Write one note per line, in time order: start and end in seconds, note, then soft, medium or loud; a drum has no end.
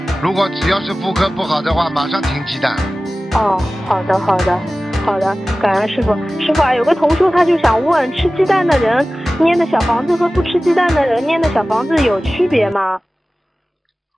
0.00 1.69 A2 medium
0.00 1.69 D3 medium
0.00 1.70 D3 medium
0.00 1.69 F3 medium
0.00 1.76 C4 medium
0.00 3.56 C4 medium
0.00 1.69 D4 medium
0.00 0.12 E4 loud
0.08 0.36 F4 loud
0.08 0.88 A4 medium
0.08 kick loud
0.08 clap loud
0.35 0.92 D4 loud
0.35 1.15 F4 medium
0.35 tambourine medium
0.62 1.76 A3 medium
0.62 kick loud
0.62 clap loud
0.89 1.21 C4 loud
0.89 1.42 A4 medium
0.89 tambourine medium
1.16 1.47 A#3 medium
1.16 1.76 F4 medium
1.16 kick loud
1.16 clap loud
1.43 1.72 C4 loud
1.43 1.76 A4 medium
1.43 tambourine medium
1.70 3.57 A#2 medium
1.70 3.58 C3 medium
1.70 5.99 E3 medium
1.70 3.57 G3 medium
1.70 2.02 D4 loud
1.70 5.99 E4 medium
1.70 kick loud
1.97 3.65 C4 medium
1.97 2.26 E4 loud
1.97 tambourine medium
2.24 2.56 F4 loud
2.24 3.04 A#4 medium
2.24 kick loud
2.24 clap loud
2.51 3.09 D4 loud
2.51 3.31 E4 medium
2.51 tambourine medium
2.78 3.89 G3 medium
2.78 kick loud
2.78 clap medium
3.05 3.37 C4 loud
3.05 3.65 A#4 medium
3.05 tambourine medium
3.31 4.17 E4 medium
3.31 kick loud
3.31 clap loud
3.36 3.63 A#3 medium
3.58 3.85 A2 medium
3.58 6.01 A2 medium
3.58 8.15 G3 medium
3.58 3.88 C4 medium
3.58 10.32 D4 medium
3.58 kick loud
3.58 tambourine medium
3.58 crash medium
3.86 6.03 A2 medium
3.86 4.17 D4 loud
4.13 6.28 D4 medium
4.13 4.44 E4 loud
4.13 tambourine medium
4.40 4.72 F4 loud
4.40 5.20 A4 medium
4.40 kick loud
4.40 clap loud
4.67 5.25 D4 loud
4.67 5.47 E4 medium
4.67 tambourine medium
4.93 6.01 G3 medium
4.93 kick loud
4.93 clap loud
5.21 5.51 C4 loud
5.21 5.73 A4 medium
5.21 tambourine medium
5.48 5.73 A#3 medium
5.48 6.08 E4 medium
5.48 kick loud
5.48 clap loud
5.71 5.79 D4 medium
5.71 6.08 A4 medium
5.71 tambourine medium
5.77 6.06 C4 medium
6.02 8.17 A#2 medium
6.02 10.32 F3 medium
6.02 8.18 G3 medium
6.02 6.31 D4 loud
6.02 10.32 G4 medium
6.02 kick loud
6.29 7.10 D4 medium
6.29 6.60 E4 loud
6.29 tambourine medium
6.56 6.86 F4 loud
6.56 7.36 A#4 medium
6.56 kick loud
6.56 clap loud
6.84 7.40 E4 loud
6.84 tambourine medium
7.10 8.44 D4 medium
7.10 kick loud
7.10 clap medium
7.37 7.65 D4 loud
7.37 7.90 A#4 medium
7.37 tambourine medium
7.64 7.95 D4 medium
7.64 8.98 F4 medium
7.64 kick loud
7.64 clap loud
7.91 8.22 F4 loud
7.91 8.24 A#4 medium
7.91 tambourine medium
8.17 12.21 C3 medium
8.17 10.35 D3 medium
8.17 10.33 A3 medium
8.17 8.47 E4 loud
8.17 kick loud
8.44 10.40 C4 medium
8.44 9.04 D4 loud
8.44 tambourine medium
8.72 9.52 A4 medium
8.72 kick loud
8.72 clap loud
8.99 9.79 F4 medium
8.99 tambourine medium
9.03 9.83 C4 medium
9.26 10.40 A3 medium
9.26 kick loud
9.26 clap medium
9.53 10.07 A4 medium
9.53 tambourine medium
9.80 10.07 D4 loud
9.80 10.40 F4 medium
9.80 kick loud
9.80 clap loud
10.08 10.40 F4 loud
10.08 10.41 A4 medium
10.08 tambourine medium
10.34 12.23 C3 medium
10.34 12.72 G3 medium
10.34 12.23 A#3 medium
10.34 12.72 E4 medium
10.34 12.72 G4 medium
10.34 kick loud
10.39 10.64 E4 loud
10.62 12.30 C4 medium
10.62 11.14 D4 loud
10.62 tambourine medium
10.88 11.69 A#4 medium
10.88 kick loud
10.88 clap loud
11.16 11.95 C4 medium
11.16 11.97 E4 medium
11.16 tambourine medium
11.43 12.53 G3 medium
11.43 kick loud
11.43 clap medium
11.70 12.30 A#4 medium
11.70 tambourine medium
11.97 12.72 E4 medium
11.97 kick loud
11.97 clap loud
12.01 12.29 C4 medium
12.24 12.49 A2 medium
12.24 12.56 D4 medium
12.24 kick loud
12.24 tambourine medium
12.50 12.72 A2 medium
12.54 12.72 E4 loud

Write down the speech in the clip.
如果只要是妇科不好的话，马上停鸡蛋。哦，好的，好的。嗯，好的，感恩师傅。师傅啊，有个同学他就想问，吃鸡蛋的人捏的小房子和不吃鸡蛋的人捏的小房子有区别吗？